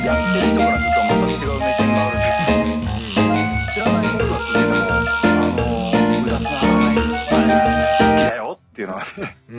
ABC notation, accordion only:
X:1
M:4/4
L:1/8
Q:1/4=174
K:Eb
V:1 name="Accordion"
[Be]2 z f3 b [d'e'] | [_c'=c'] [ea]6 z | z3 [f_g]3 e B | A B6 z |
z4 z a _d'2 | b _g [de] [e=g]4- [eg] |]